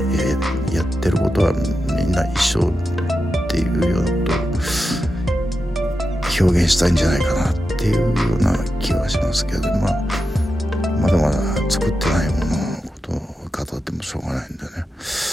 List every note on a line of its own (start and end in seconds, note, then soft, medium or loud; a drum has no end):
0.00 0.65 C2 loud
0.00 9.10 D3 medium
0.00 1.36 G3 medium
0.00 1.36 C4 medium
0.00 1.36 E4 loud
0.00 0.18 A#4 medium
0.00 downlifter medium
0.19 1.12 C5 medium
0.19 closed hi-hat medium
0.44 clap loud
0.44 closed hi-hat medium
0.68 1.14 C2 loud
0.68 kick loud
0.68 closed hi-hat medium
0.80 cross-stick medium
0.92 closed hi-hat medium
1.16 1.39 C2 loud
1.16 1.39 E5 medium
1.16 kick medium
1.16 closed hi-hat medium
1.40 2.57 A#1 loud
1.40 5.24 F3 medium
1.40 5.24 A#3 medium
1.40 5.24 F4 loud
1.40 1.85 D5 loud
1.40 kick loud
1.40 closed hi-hat medium
1.65 closed hi-hat medium
1.89 2.12 E5 medium
1.89 closed hi-hat medium
2.13 3.06 F5 medium
2.13 closed hi-hat medium
2.37 clap loud
2.37 closed hi-hat medium
2.61 3.31 F2 loud
2.61 kick loud
2.61 closed hi-hat medium
2.86 closed hi-hat medium
2.98 cross-stick loud
3.10 3.33 E5 medium
3.10 closed hi-hat medium
3.34 3.57 A#1 loud
3.34 3.79 D5 loud
3.34 kick loud
3.34 closed hi-hat medium
3.58 3.81 A#1 loud
3.58 closed hi-hat medium
3.82 4.52 A#1 loud
3.82 4.05 C5 loud
3.82 closed hi-hat medium
4.06 4.29 A#4 medium
4.06 closed hi-hat medium
4.31 5.24 D5 medium
4.31 clap loud
4.31 closed hi-hat medium
4.55 4.78 A#1 loud
4.55 kick loud
4.55 closed hi-hat medium
4.67 cross-stick medium
4.79 closed hi-hat medium
5.03 5.26 A#1 loud
5.03 kick loud
5.03 closed hi-hat medium
5.27 5.90 F1 loud
5.27 12.75 A3 medium
5.27 9.11 C4 medium
5.27 9.11 F4 loud
5.27 5.73 C5 loud
5.27 kick loud
5.27 closed hi-hat medium
5.52 closed hi-hat medium
5.76 5.99 D5 medium
5.76 closed hi-hat medium
5.88 6.20 G1 loud
6.00 6.93 E5 medium
6.00 closed hi-hat medium
6.18 6.47 F1 loud
6.24 clap loud
6.24 closed hi-hat medium
6.48 7.18 F1 loud
6.48 kick loud
6.48 closed hi-hat medium
6.73 closed hi-hat medium
6.85 cross-stick loud
6.97 7.20 D5 medium
6.97 closed hi-hat medium
7.20 7.44 F1 loud
7.20 7.66 C5 loud
7.20 kick loud
7.20 closed hi-hat medium
7.45 7.68 F2 loud
7.45 kick loud
7.45 closed hi-hat medium
7.69 8.39 F1 loud
7.69 7.93 A#4 medium
7.69 closed hi-hat medium
7.93 8.86 C5 medium
7.93 closed hi-hat medium
8.18 clap loud
8.18 closed hi-hat medium
8.42 8.88 F1 loud
8.42 kick loud
8.42 closed hi-hat medium
8.55 cross-stick medium
8.66 closed hi-hat medium
8.90 9.14 F1 loud
8.90 9.13 E5 medium
8.90 kick medium
8.90 closed hi-hat medium
9.14 10.31 G1 loud
9.14 12.75 D3 medium
9.14 12.75 G3 medium
9.14 12.75 G4 medium
9.14 9.60 D5 loud
9.14 kick loud
9.14 closed hi-hat medium
9.39 closed hi-hat medium
9.63 9.86 E5 medium
9.63 closed hi-hat medium
9.87 10.80 F5 medium
9.87 closed hi-hat medium
10.11 clap loud
10.11 closed hi-hat medium
10.36 11.05 D2 loud
10.36 kick loud
10.36 closed hi-hat medium
10.60 closed hi-hat medium
10.72 cross-stick loud
10.84 11.07 E5 medium
10.84 closed hi-hat medium
11.08 11.31 G1 loud
11.08 11.53 D5 loud
11.08 kick loud
11.08 closed hi-hat medium
11.32 11.55 G1 loud
11.32 closed hi-hat medium
11.56 12.26 G1 loud
11.56 11.79 C5 medium
11.56 closed hi-hat medium
11.81 12.04 A#4 medium
11.81 closed hi-hat medium
12.05 12.75 D5 medium
12.05 clap loud
12.05 closed hi-hat medium
12.29 12.52 G1 loud
12.29 kick loud
12.29 closed hi-hat medium
12.42 cross-stick medium
12.53 closed hi-hat medium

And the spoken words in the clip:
やってることはみんな一緒っていうようなことを表現したいんじゃないかなっていうような気はしますけど、まあ、まだまだ作ってないもののことを語ってもしょうがないんでね。